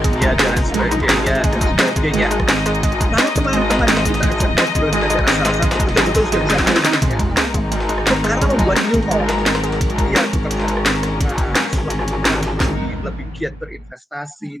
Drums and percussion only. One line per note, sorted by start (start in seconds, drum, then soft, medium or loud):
0.04 kick loud
0.04 closed hi-hat medium
0.04 ride medium
0.13 closed hi-hat soft
0.22 kick loud
0.22 closed hi-hat medium
0.22 ride medium
0.22 shaker medium
0.39 snare loud
0.39 closed hi-hat medium
0.39 ride medium
0.48 closed hi-hat soft
0.48 ride soft
0.48 shaker soft
0.57 kick loud
0.57 snare soft
0.57 closed hi-hat medium
0.57 open hi-hat medium
0.57 shaker medium
0.74 closed hi-hat medium
0.74 ride medium
0.83 cross-stick soft
0.91 closed hi-hat medium
0.91 ride medium
0.91 shaker medium
1.00 kick medium
1.09 snare loud
1.09 closed hi-hat medium
1.09 ride medium
1.18 cross-stick soft
1.26 kick medium
1.26 snare soft
1.26 closed hi-hat medium
1.26 ride medium
1.26 shaker medium
1.35 closed hi-hat soft
1.44 kick loud
1.44 closed hi-hat medium
1.44 ride medium
1.53 closed hi-hat soft
1.53 ride soft
1.61 kick loud
1.61 closed hi-hat medium
1.61 ride medium
1.61 shaker medium
1.79 snare loud
1.79 closed hi-hat medium
1.79 ride medium
1.87 closed hi-hat soft
1.87 shaker soft
1.96 kick loud
1.96 closed hi-hat medium
1.96 ride medium
1.96 shaker medium
2.14 closed hi-hat medium
2.14 ride medium
2.22 snare medium
2.31 closed hi-hat medium
2.31 ride medium
2.31 shaker medium
2.40 kick medium
2.40 cross-stick medium
2.48 snare loud
2.48 closed hi-hat medium
2.48 ride medium
2.57 snare soft
2.66 cross-stick soft
2.66 snare soft
2.66 closed hi-hat medium
2.66 ride medium
2.66 shaker medium
2.75 closed hi-hat soft
2.83 kick loud
2.83 closed hi-hat loud
2.83 ride medium
2.92 closed hi-hat soft
3.01 kick loud
3.01 closed hi-hat medium
3.01 ride medium
3.01 shaker medium
3.18 snare loud
3.18 closed hi-hat medium
3.18 ride medium
3.27 closed hi-hat soft
3.27 ride soft
3.27 shaker soft
3.36 kick loud
3.36 closed hi-hat medium
3.36 ride medium
3.36 shaker medium
3.44 ride soft
3.53 closed hi-hat medium
3.53 ride medium
3.62 cross-stick soft
3.71 snare loud
3.71 closed hi-hat medium
3.71 ride medium
3.71 shaker medium
3.79 kick medium
3.79 snare soft
3.88 snare loud
3.88 snare soft
3.88 closed hi-hat loud
3.88 ride medium
3.97 cross-stick soft
3.97 snare loud
3.97 ride medium
4.05 kick medium
4.05 snare soft
4.05 closed hi-hat medium
4.05 shaker medium
4.14 snare soft
4.14 closed hi-hat soft
4.14 ride medium
4.23 kick loud
4.23 closed hi-hat loud
4.23 ride medium
4.32 closed hi-hat soft
4.32 ride soft
4.40 kick loud
4.40 closed hi-hat medium
4.40 ride medium
4.40 shaker medium
4.58 snare loud
4.58 closed hi-hat loud
4.58 ride medium
4.66 closed hi-hat soft
4.66 shaker soft
4.75 kick loud
4.75 closed hi-hat medium
4.75 ride medium
4.75 shaker medium
4.93 closed hi-hat medium
4.93 ride medium
5.01 snare medium
5.10 closed hi-hat medium
5.10 ride medium
5.10 shaker medium
5.19 kick medium
5.19 cross-stick medium
5.27 snare loud
5.27 closed hi-hat medium
5.27 ride medium
5.36 snare soft
5.45 cross-stick soft
5.45 snare loud
5.45 closed hi-hat medium
5.45 ride medium
5.45 shaker medium
5.54 closed hi-hat soft
5.62 kick loud
5.62 snare soft
5.62 closed hi-hat loud
5.62 ride medium
5.71 snare loud
5.71 closed hi-hat soft
5.71 ride medium
5.71 shaker soft
5.80 kick loud
5.80 closed hi-hat medium
5.80 shaker medium
5.89 snare soft
5.89 ride medium
5.97 snare loud
5.97 closed hi-hat loud
5.97 ride medium
6.06 closed hi-hat soft
6.06 ride soft
6.06 shaker soft
6.15 kick loud
6.15 snare soft
6.15 closed hi-hat medium
6.15 open hi-hat medium
6.15 shaker medium
6.32 closed hi-hat loud
6.32 ride medium
6.41 cross-stick soft
6.50 snare medium
6.50 closed hi-hat medium
6.50 ride medium
6.50 shaker medium
6.58 kick medium
6.58 snare medium
6.58 closed hi-hat soft
6.58 ride soft
6.67 snare loud
6.67 snare medium
6.67 closed hi-hat loud
6.67 ride medium
6.76 snare loud
6.76 snare medium
6.76 ride medium
6.76 shaker soft
6.85 snare loud
6.85 closed hi-hat medium
6.85 ride medium
6.85 shaker medium
6.93 snare medium
6.93 closed hi-hat soft
7.02 kick loud
7.02 closed hi-hat loud
7.02 ride medium
7.11 closed hi-hat soft
7.11 ride soft
7.19 kick loud
7.19 closed hi-hat medium
7.19 ride medium
7.37 snare loud
7.37 closed hi-hat loud
7.37 ride medium
7.54 kick loud
7.54 closed hi-hat medium
7.54 ride medium
7.72 closed hi-hat medium
7.72 ride medium
7.80 snare medium
7.89 closed hi-hat medium
7.89 ride medium
7.98 cross-stick medium
8.07 snare loud
8.07 closed hi-hat medium
8.07 ride medium
8.15 snare soft
8.24 cross-stick soft
8.24 snare soft
8.24 closed hi-hat medium
8.24 ride medium
8.41 kick loud
8.41 closed hi-hat medium
8.41 ride medium
8.50 closed hi-hat soft
8.59 kick loud
8.59 closed hi-hat medium
8.59 ride medium
8.76 snare loud
8.76 closed hi-hat loud
8.76 ride medium
8.85 snare soft
8.85 ride soft
8.94 kick loud
8.94 closed hi-hat medium
8.94 ride medium
9.03 ride soft
9.11 closed hi-hat medium
9.11 ride medium
9.20 cross-stick soft
9.29 snare loud
9.29 closed hi-hat medium
9.29 ride medium
9.37 snare soft
9.46 snare soft
9.46 snare loud
9.46 closed hi-hat medium
9.46 ride medium
9.55 cross-stick medium
9.55 snare loud
9.55 ride medium
9.64 snare soft
9.64 closed hi-hat medium
9.72 snare soft
9.72 ride medium
9.81 kick loud
9.81 closed hi-hat medium
9.81 ride medium
9.90 closed hi-hat soft
9.90 ride soft
9.98 kick loud
9.98 closed hi-hat medium
9.98 ride medium
10.16 snare loud
10.16 closed hi-hat medium
10.16 ride medium
10.33 kick loud
10.33 closed hi-hat medium
10.33 ride medium
10.51 closed hi-hat medium
10.51 ride medium
10.60 snare medium
10.68 closed hi-hat medium
10.68 ride medium
10.77 cross-stick medium
10.86 snare loud
10.86 closed hi-hat medium
10.86 ride medium
10.94 snare soft
11.03 cross-stick soft
11.03 snare soft
11.03 closed hi-hat medium
11.03 ride medium
11.21 kick loud
11.21 closed hi-hat medium
11.21 ride medium
11.29 closed hi-hat soft
11.38 kick loud
11.38 closed hi-hat medium
11.38 ride medium
11.55 snare loud
11.55 closed hi-hat medium
11.55 ride medium
11.64 snare soft
11.64 ride soft
11.73 kick loud
11.73 snare soft
11.73 closed hi-hat medium
11.73 open hi-hat medium
11.90 closed hi-hat medium
11.90 ride medium
11.99 cross-stick soft
12.08 closed hi-hat medium
12.08 ride medium
12.25 snare loud
12.25 closed hi-hat medium
12.25 ride medium
12.34 cross-stick soft
12.43 snare soft
12.43 closed hi-hat medium
12.43 ride medium
12.60 kick loud
12.60 snare loud